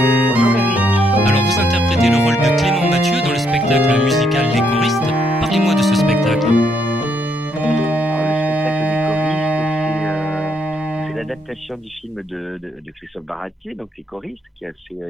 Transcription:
Already playing: C3 D#4 G#4 A#4 A#5
0.35 A#2 G4 C6
0.56 G#5
0.75 G2 A#5
0.97 G5
1.13 G#2 C4 F4 C5 G#5
1.56 F2 C5
1.95 A#2 D4 A#4 F5
2.39 D3 D#5
2.61 G5
2.81 F3 F4 F5
3.23 D3
3.46 G5
3.62 G#3 D#4 G#4 F5
3.67 C3
3.89 D5
4.11 D#3 D#5
4.33 F5
4.52 A#2 A#3 D#4 G4 G5
4.56 A#2
4.64 G#5
4.73 G5
4.82 G#5
4.92 G5
5.01 D#3 F4 G#5
5.11 G5
5.49 G3 D#4 F5
5.74 D5
5.98 D3 D#5
6.23 C5
6.45 A#2 A#3 F4 G#4 D5
6.49 A#2 F4
7.02 D3
7.56 D#3 D#5 G5
7.64 A#3
7.70 D#4
7.77 G4
7.84 D#5

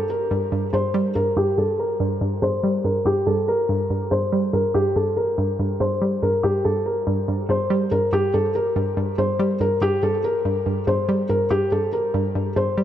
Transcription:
Already playing: G2 G3
0.10 A#4
0.31 G2
0.52 G2
0.73 G2 C5
0.94 G3
1.15 G2 A#4
1.37 G2 G4
1.58 G2 A4
1.79 A#4
2.00 G2
2.21 G2
2.42 G2 C5
2.63 G3
2.84 G2 A#4
3.05 G2 G4
3.27 G2 A4
3.48 A#4
3.69 G2
3.90 G2
4.11 G2 C5
4.32 G3
4.53 G2 A#4
4.74 G2 G4
4.96 G2 A4
5.16 A#4
5.38 G2
5.59 G2
5.80 G2 C5
6.02 G3
6.23 G2 A#4
6.43 G2 G4
6.64 G2 A4
6.86 A#4
7.07 G2
7.28 G2
7.49 G2 C5
7.70 G3
7.91 G2 A#4
8.13 G2 G4
8.34 G2 A4
8.55 A#4
8.76 G2
8.97 G2
9.18 G2 C5
9.39 G3
9.60 G2 A#4
9.81 G2 G4
10.03 G2 A4
10.24 A#4
10.45 G2
10.66 G2
10.87 G2 C5
11.09 G3
11.29 G2 A#4
11.50 G2 G4
11.72 G2 A4
11.93 A#4
12.14 G2
12.35 G2
12.56 G2 C5
12.78 G3

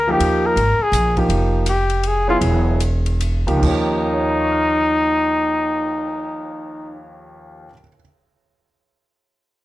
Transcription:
Already playing: D2 A#4
0.07 F3 A#3 D#4 G4
0.20 D#2, ride
0.46 A#4
0.56 G#1, ride
0.79 G#4, muted upright bass stroke
0.92 A#1, hi-hat pedal, ride
1.17 F3 A#3 D#4 G4, kick, ride
1.29 F1, ride
1.66 G4, hi-hat pedal, ride
1.90 ride
2.03 G#4, ride
2.28 F#3 B3 E4 F4 G#4
2.41 E1, ride
2.80 hi-hat pedal, ride
3.06 ride
3.21 hi-hat pedal, ride
3.47 C#2 F3 A#3 D#4 G4, ride
3.57 D#2 D#3
3.62 D#2 F3 C#4 D#4, kick, crash
3.69 G4
3.90 cymbal swell
4.06 A#4
4.13 C#5
4.22 F5
4.31 A#5
4.41 C#6
4.52 F6
4.63 A#6
4.76 C#7

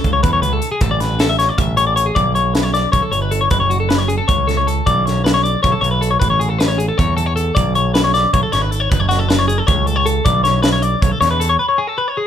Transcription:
Already playing: A4
0.04 C#2, kick, closed hi-hat
0.13 C#5
0.23 E2 B4, kick, closed hi-hat
0.33 C#5
0.42 C#2 B4, closed hi-hat
0.53 A4
0.62 closed hi-hat
0.72 G#4
0.81 A1 A4, kick, closed hi-hat
0.91 D5
1.00 B4, snare, closed hi-hat
1.19 A4, snare, closed hi-hat
1.30 E5
1.39 C#5, snare, closed hi-hat
1.49 D5
1.58 A1 E5, kick, closed hi-hat
1.77 C#5, closed hi-hat
1.87 D5
1.96 C#5, closed hi-hat
2.06 G#4
2.15 B1 D5, kick, closed hi-hat
2.35 C#5, closed hi-hat
2.54 B4, snare, closed hi-hat
2.63 C#5
2.74 D5, snare, closed hi-hat
2.92 B1 C#5, kick, closed hi-hat
3.02 A4
3.12 G1 C#5, closed hi-hat
3.22 B4
3.31 A4, closed hi-hat
3.41 C#5
3.50 F#1 B4, kick, closed hi-hat
3.60 C#5
3.70 F#4, closed hi-hat
3.80 A4
3.89 B4, snare, closed hi-hat
3.98 C#5
4.08 G#4, closed hi-hat
4.18 A4
4.28 C#2 C#5, kick, closed hi-hat
4.47 A4, snare, closed hi-hat
4.57 C#5
4.67 A4, closed hi-hat
4.86 B1 D5, kick, closed hi-hat
5.06 C#5, snare, closed hi-hat
5.24 B4, snare, closed hi-hat
5.34 C#5
5.44 D5, closed hi-hat
5.63 B1 C#5, kick, closed hi-hat
5.72 A4
5.81 B1 C#5, closed hi-hat
5.91 B4
6.01 A4, closed hi-hat
6.11 C#5
6.20 A1 B4, kick, closed hi-hat
6.30 C#5
6.40 G#4, closed hi-hat
6.49 A4
6.59 B4, snare, closed hi-hat
6.68 C#5
6.78 G#4, closed hi-hat
6.89 A4
6.98 E2 C#5, kick, closed hi-hat
7.17 A4, closed hi-hat
7.26 C#5
7.36 A4, closed hi-hat
7.55 B1 D5, kick, closed hi-hat
7.75 C#5, closed hi-hat
7.94 B4, snare, closed hi-hat
8.04 C#5
8.14 D5, snare, closed hi-hat
8.33 B1 C#5, kick, closed hi-hat
8.43 A4
8.52 G#1 C#5, snare, closed hi-hat
8.62 B4
8.71 A4, closed hi-hat
8.80 C#5
8.90 F#1 B4, kick, closed hi-hat
9.00 C#5
9.09 F#4, snare, closed hi-hat
9.19 A4
9.28 B4, snare, closed hi-hat
9.39 C#5
9.48 G#4, closed hi-hat
9.58 A4
9.67 C#2 C#5, kick, closed hi-hat
9.87 A4, closed hi-hat
9.96 C#5
10.06 A4, closed hi-hat
10.25 B1 D5, kick, closed hi-hat
10.44 C#5, snare, closed hi-hat
10.63 B4, snare, closed hi-hat
10.73 C#5
10.82 D5, closed hi-hat
11.02 B1 C#5, kick, closed hi-hat
11.12 A4
11.21 E2 C#5, snare, closed hi-hat
11.31 B4
11.40 A4, closed hi-hat
11.49 C#5
11.59 B4
11.69 C#5
11.78 G#4
11.87 A4
11.98 B4
12.08 C#5
12.17 G#4

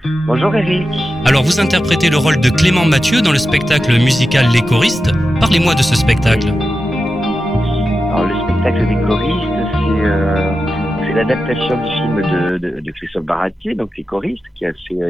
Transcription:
0.04 F2 D#3 G#3 G4
0.36 C4
0.67 G#3
0.98 G4
1.30 G#3
1.61 C4
1.92 G4
2.23 C4
2.54 A#2 D#3 F3 D#4
2.86 D#4
3.17 G#3
3.48 F4
3.80 G#3
4.11 D#4
4.42 F4
4.73 D#4
5.04 F1 D#3 G#3 D#4 G4 F5
5.36 C4
5.67 G4
5.98 C2 C4
6.29 G#3
6.61 G4
6.92 C4
7.23 G4
7.55 A#1 A#4
7.86 D#4
8.17 F4
8.48 F2 D#4
8.80 A#1 G#3
9.11 F4
9.42 D#4
9.73 D2 F4
10.05 D#2 D#3 D5 G5
10.36 D4
10.67 G4
10.98 A#1 D4
11.30 A#3
11.61 G4
11.92 D4
12.24 G4

